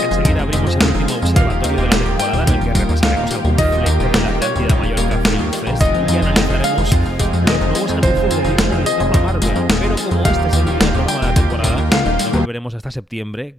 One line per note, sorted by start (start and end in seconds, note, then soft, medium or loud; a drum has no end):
0.00 1.32 F3 medium
0.00 1.32 C4 medium
0.00 1.34 F4 medium
0.00 1.32 G#4 medium
0.00 1.25 D#5 loud
0.11 0.24 F1 medium
0.11 0.23 G#3 loud
0.11 tambourine soft
0.25 0.37 F2 loud
0.25 0.37 G#3 medium
0.25 0.40 G#3 medium
0.25 0.40 C4 medium
0.25 0.40 D#4 medium
0.25 0.40 F4 medium
0.25 kick loud
0.25 closed hi-hat loud
0.25 tambourine soft
0.39 0.51 F1 medium
0.39 0.51 F3 medium
0.39 tambourine soft
0.53 0.65 F1 loud
0.53 0.60 G#3 loud
0.53 0.68 G#3 medium
0.53 0.68 C4 medium
0.53 0.68 D#4 medium
0.53 0.68 G4 medium
0.53 closed hi-hat medium
0.53 tambourine medium
0.67 0.79 F2 medium
0.67 0.80 C4 medium
0.67 tambourine soft
0.81 0.93 D#1 loud
0.81 0.88 D#3 medium
0.81 snare loud
0.81 closed hi-hat loud
0.81 tambourine soft
0.95 1.07 F1 medium
0.95 1.04 G#3 medium
0.95 1.04 C4 medium
0.95 1.06 D#4 medium
0.95 1.04 D#4 medium
0.95 1.04 F4 loud
0.95 tambourine soft
1.08 1.20 G#3 medium
1.08 open hi-hat medium
1.08 tambourine medium
1.22 1.35 F2 medium
1.22 1.34 G#3 loud
1.22 tambourine soft
1.36 1.49 D#1 loud
1.36 5.77 D#3 medium
1.36 1.75 D#3 medium
1.36 1.48 D#3 medium
1.36 5.77 A#3 medium
1.36 1.75 A#3 medium
1.36 1.75 D#4 medium
1.36 5.77 F4 medium
1.36 1.75 F4 medium
1.36 5.77 G4 medium
1.36 1.75 G4 loud
1.36 2.08 F5 medium
1.36 kick loud
1.36 closed hi-hat loud
1.36 tambourine soft
1.50 1.62 D#1 medium
1.50 1.62 F3 medium
1.50 tambourine soft
1.64 1.76 D#2 medium
1.64 1.76 D#4 medium
1.64 closed hi-hat medium
1.64 tambourine medium
1.78 1.90 D#1 medium
1.78 1.90 D#3 medium
1.78 2.02 D#3 loud
1.78 2.02 A#3 medium
1.78 2.02 D#4 medium
1.78 2.02 F4 medium
1.78 2.02 G4 loud
1.78 tambourine soft
1.92 2.04 D#1 loud
1.92 1.99 D#3 medium
1.92 snare loud
1.92 closed hi-hat loud
1.92 tambourine soft
2.06 2.18 D#1 medium
2.06 2.15 D#3 medium
2.06 2.15 A#3 medium
2.06 2.15 D#4 medium
2.06 2.15 F4 medium
2.06 2.19 G4 medium
2.06 2.15 G4 loud
2.06 tambourine soft
2.19 2.31 G3 medium
2.19 2.92 G5 loud
2.19 closed hi-hat medium
2.19 tambourine medium
2.33 2.46 D#1 medium
2.33 2.45 G3 loud
2.33 tambourine soft
2.47 2.60 D#2 loud
2.47 2.62 D#3 medium
2.47 2.59 G3 medium
2.47 2.62 A#3 medium
2.47 2.62 D#4 medium
2.47 2.62 F4 medium
2.47 2.62 G4 medium
2.47 kick loud
2.47 closed hi-hat loud
2.47 tambourine soft
2.61 2.74 D#1 medium
2.61 2.73 F3 medium
2.61 tambourine soft
2.75 2.87 D#1 loud
2.75 2.90 D#3 medium
2.75 2.82 G3 loud
2.75 2.90 A#3 medium
2.75 2.90 D#4 medium
2.75 2.90 F4 medium
2.75 2.90 A#4 medium
2.75 kick medium
2.75 closed hi-hat medium
2.75 tambourine medium
2.89 3.01 D#2 medium
2.89 3.02 A#3 medium
2.89 tambourine soft
3.03 3.15 C#2 loud
3.03 3.10 D#3 medium
3.03 3.41 F5 medium
3.03 snare loud
3.03 closed hi-hat medium
3.03 tambourine soft
3.17 3.29 D#1 medium
3.17 3.26 D#3 medium
3.17 3.26 A#3 medium
3.17 3.28 D#4 medium
3.17 3.26 D#4 medium
3.17 3.26 F4 medium
3.17 3.26 G4 loud
3.17 tambourine soft
3.31 3.42 G3 medium
3.31 open hi-hat medium
3.31 tambourine medium
3.45 3.57 D#2 medium
3.45 3.56 G3 loud
3.45 tambourine soft
3.58 3.71 D#1 loud
3.58 3.70 D#3 medium
3.58 3.97 D#3 loud
3.58 3.97 A#3 medium
3.58 3.97 D#4 medium
3.58 3.97 F4 medium
3.58 3.97 G4 loud
3.58 4.31 D#5 medium
3.58 kick loud
3.58 closed hi-hat loud
3.58 tambourine soft
3.72 3.85 D#1 medium
3.72 3.84 F3 medium
3.72 tambourine soft
3.86 3.99 D#2 medium
3.86 3.98 D#4 medium
3.86 closed hi-hat medium
3.86 tambourine medium
4.00 4.12 D#1 medium
4.00 4.12 D#3 medium
4.00 4.24 D#3 loud
4.00 4.25 A#3 medium
4.00 4.24 D#4 medium
4.00 4.25 F4 medium
4.00 4.25 G4 loud
4.00 tambourine soft
4.14 4.26 D#1 loud
4.14 4.21 D#3 medium
4.14 snare loud
4.14 closed hi-hat medium
4.14 tambourine soft
4.28 4.40 D#1 medium
4.28 4.37 D#3 medium
4.28 4.37 A#3 medium
4.28 4.37 D#4 medium
4.28 4.37 F4 medium
4.28 4.41 G4 medium
4.28 4.37 G4 loud
4.28 tambourine soft
4.42 4.53 G3 medium
4.42 5.70 C#5 medium
4.42 closed hi-hat medium
4.42 tambourine medium
4.56 4.68 D#1 medium
4.56 4.67 G3 loud
4.56 tambourine soft
4.69 4.82 D#1 loud
4.69 4.84 D#3 medium
4.69 4.81 G3 medium
4.69 4.84 A#3 medium
4.69 4.84 D#4 medium
4.69 4.84 F4 medium
4.69 4.84 G4 medium
4.69 kick loud
4.69 closed hi-hat medium
4.69 tambourine soft
4.83 4.96 D#1 medium
4.83 4.95 F3 medium
4.83 tambourine soft
4.97 5.10 D#1 loud
4.97 5.12 D#3 medium
4.97 5.04 G3 loud
4.97 5.12 A#3 medium
4.97 5.12 D#4 medium
4.97 5.12 F4 medium
4.97 5.12 A#4 medium
4.97 closed hi-hat medium
4.97 tambourine medium
5.11 5.24 D#1 medium
5.11 5.24 A#3 medium
5.11 tambourine soft
5.25 5.37 D#1 loud
5.25 5.32 D#3 medium
5.25 snare loud
5.25 closed hi-hat medium
5.25 tambourine soft
5.39 5.51 D#2 medium
5.39 5.48 D#3 medium
5.39 5.48 A#3 medium
5.39 5.48 D#4 medium
5.39 5.51 D#4 medium
5.39 5.48 F4 medium
5.39 5.48 G4 loud
5.39 tambourine soft
5.53 5.65 G3 medium
5.53 open hi-hat medium
5.53 tambourine medium
5.67 5.79 A#1 medium
5.67 5.79 G3 loud
5.67 tambourine soft
5.81 5.93 F1 loud
5.81 5.92 D#3 medium
5.81 10.21 F3 medium
5.81 6.19 G#3 loud
5.81 6.19 C4 medium
5.81 10.21 C4 medium
5.81 6.19 D#4 medium
5.81 8.01 D#4 medium
5.81 6.19 F4 loud
5.81 10.21 G#4 medium
5.81 6.53 D#5 medium
5.81 kick loud
5.81 closed hi-hat medium
5.81 tambourine soft
5.94 6.07 F1 medium
5.94 6.06 F3 medium
5.94 tambourine soft
6.08 6.21 F2 medium
6.08 6.20 D#4 medium
6.08 closed hi-hat medium
6.08 tambourine medium
6.22 6.35 F1 medium
6.22 6.34 D#3 medium
6.22 6.47 G#3 loud
6.22 6.47 C4 medium
6.22 6.47 D#4 medium
6.22 6.47 F4 loud
6.22 tambourine soft
6.36 6.49 F1 loud
6.36 6.43 D#3 medium
6.36 snare loud
6.36 closed hi-hat medium
6.36 tambourine soft
6.50 6.62 F1 medium
6.50 6.59 G#3 medium
6.50 6.59 C4 medium
6.50 6.59 D#4 medium
6.50 6.59 F4 loud
6.50 6.63 G#4 medium
6.50 tambourine soft
6.64 6.76 G#3 medium
6.64 7.36 F5 loud
6.64 closed hi-hat medium
6.64 tambourine medium
6.78 6.90 F1 medium
6.78 6.90 G#3 loud
6.78 tambourine soft
6.92 7.04 F2 loud
6.92 7.07 G#3 medium
6.92 7.03 G#3 medium
6.92 7.07 C4 medium
6.92 7.07 D#4 medium
6.92 7.07 F4 medium
6.92 kick loud
6.92 closed hi-hat loud
6.92 tambourine soft
7.06 7.18 F1 medium
7.06 7.17 F3 medium
7.06 tambourine soft
7.19 7.32 F1 loud
7.19 7.35 G#3 medium
7.19 7.27 G#3 loud
7.19 7.35 C4 medium
7.19 7.35 D#4 medium
7.19 7.35 G4 loud
7.19 kick medium
7.19 closed hi-hat medium
7.19 tambourine medium
7.33 7.46 F2 medium
7.33 7.47 C4 medium
7.33 tambourine soft
7.47 7.60 D#1 loud
7.47 7.54 D#3 medium
7.47 7.85 D#5 medium
7.47 snare loud
7.47 closed hi-hat medium
7.47 tambourine soft
7.61 7.74 F1 medium
7.61 7.71 G#3 medium
7.61 7.71 C4 medium
7.61 7.71 D#4 medium
7.61 7.73 D#4 medium
7.61 7.71 F4 loud
7.61 tambourine soft
7.75 7.87 G#3 medium
7.75 open hi-hat medium
7.75 tambourine medium
7.89 8.01 F2 medium
7.89 8.01 G#3 loud
7.89 tambourine soft
8.03 8.15 F1 medium
8.03 8.15 D#3 medium
8.03 8.41 G#3 medium
8.03 8.41 C4 medium
8.03 8.41 D#4 medium
8.03 8.41 F4 loud
8.03 12.46 F4 medium
8.03 8.75 C5 medium
8.03 kick loud
8.03 closed hi-hat medium
8.03 tambourine soft
8.17 8.29 F1 medium
8.17 8.29 F3 medium
8.17 tambourine soft
8.31 8.43 F2 medium
8.31 8.42 D#4 medium
8.31 closed hi-hat medium
8.31 tambourine medium
8.44 8.57 F1 medium
8.44 8.56 D#3 medium
8.44 8.69 G#3 loud
8.44 8.69 C4 medium
8.44 8.69 D#4 medium
8.44 8.69 F4 loud
8.44 tambourine soft
8.58 8.71 F1 loud
8.58 8.66 D#3 medium
8.58 snare loud
8.58 closed hi-hat medium
8.58 tambourine soft
8.72 8.85 F1 medium
8.72 8.82 G#3 medium
8.72 8.82 C4 medium
8.72 8.82 D#4 medium
8.72 8.82 F4 loud
8.72 8.86 G#4 medium
8.72 tambourine soft
8.86 8.98 G#3 medium
8.86 10.14 D#5 loud
8.86 closed hi-hat medium
8.86 tambourine medium
9.00 9.13 F1 medium
9.00 9.12 G#3 loud
9.00 tambourine soft
9.14 9.26 F2 loud
9.14 9.29 G#3 medium
9.14 9.26 G#3 medium
9.14 9.29 C4 medium
9.14 9.29 D#4 medium
9.14 9.29 F4 medium
9.14 kick loud
9.14 closed hi-hat medium
9.14 tambourine soft
9.28 9.40 F1 medium
9.28 9.40 F3 medium
9.28 tambourine soft
9.42 9.54 F1 medium
9.42 9.57 G#3 medium
9.42 9.49 G#3 loud
9.42 9.57 C4 medium
9.42 9.57 D#4 medium
9.42 9.57 G4 medium
9.42 closed hi-hat medium
9.42 tambourine medium
9.56 9.68 F2 medium
9.56 9.69 C4 medium
9.56 tambourine soft
9.70 9.82 D#1 loud
9.70 9.77 D#3 medium
9.70 snare loud
9.70 closed hi-hat medium
9.70 tambourine soft
9.83 9.96 F1 medium
9.83 9.93 G#3 medium
9.83 9.93 C4 medium
9.83 9.93 D#4 medium
9.83 9.95 D#4 medium
9.83 9.93 F4 loud
9.83 tambourine soft
9.97 10.09 G#3 medium
9.97 open hi-hat medium
9.97 tambourine medium
10.11 10.24 F2 medium
10.11 10.23 G#3 loud
10.11 tambourine soft
10.25 10.37 D#1 loud
10.25 10.63 D#3 medium
10.25 10.37 D#3 medium
10.25 12.46 D#3 medium
10.25 10.63 A#3 medium
10.25 12.46 A#3 medium
10.25 10.63 D#4 medium
10.25 10.63 F4 medium
10.25 10.63 G4 loud
10.25 12.46 G4 medium
10.25 10.97 F5 medium
10.25 kick loud
10.25 closed hi-hat loud
10.25 tambourine soft
10.39 10.51 D#1 medium
10.39 10.51 F3 medium
10.39 tambourine soft
10.53 10.65 D#2 medium
10.53 10.65 D#4 medium
10.53 closed hi-hat medium
10.53 tambourine medium
10.67 10.79 D#1 medium
10.67 10.78 D#3 medium
10.67 10.91 D#3 loud
10.67 10.91 A#3 loud
10.67 10.91 D#4 medium
10.67 10.91 F4 medium
10.67 10.91 G4 loud
10.67 tambourine soft
10.81 10.93 D#1 loud
10.81 10.88 D#3 medium
10.81 snare loud
10.81 closed hi-hat medium
10.81 tambourine soft
10.94 11.07 D#1 medium
10.94 11.04 D#3 loud
10.94 11.04 A#3 medium
10.94 11.04 D#4 medium
10.94 11.04 F4 medium
10.94 11.08 G4 medium
10.94 11.04 G4 loud
10.94 tambourine soft
11.08 11.20 G3 medium
11.08 11.81 G5 medium
11.08 closed hi-hat medium
11.08 tambourine medium
11.22 11.35 D#1 medium
11.22 11.34 G3 loud
11.22 tambourine soft
11.36 11.49 D#2 loud
11.36 11.51 D#3 medium
11.36 11.48 G3 medium
11.36 11.51 A#3 medium
11.36 11.51 D#4 medium
11.36 11.51 F4 medium
11.36 11.51 G4 medium
11.36 kick loud
11.36 closed hi-hat loud
11.36 tambourine soft
11.50 11.62 D#1 medium
11.50 11.62 F3 medium
11.50 tambourine soft
11.64 11.76 D#1 medium
11.64 11.79 D#3 medium
11.64 11.71 G3 loud
11.64 11.79 A#3 medium
11.64 11.79 D#4 medium
11.64 11.79 F4 medium
11.64 11.79 A#4 medium
11.64 kick medium
11.64 closed hi-hat medium
11.64 tambourine medium
11.78 11.90 D#2 medium
11.78 11.91 A#3 medium
11.78 tambourine soft
11.92 12.04 C#2 loud
11.92 11.99 D#3 medium
11.92 12.30 F5 medium
11.92 snare loud
11.92 closed hi-hat medium
11.92 tambourine soft
12.06 12.18 D#1 medium
12.06 12.15 D#3 medium
12.06 12.15 A#3 medium
12.06 12.15 D#4 medium
12.06 12.17 D#4 medium
12.06 12.15 F4 medium
12.06 12.15 G4 loud
12.06 tambourine soft
12.19 12.31 G3 medium
12.19 open hi-hat medium
12.19 tambourine medium
12.33 12.46 D#2 medium
12.33 12.45 G3 loud
12.33 tambourine soft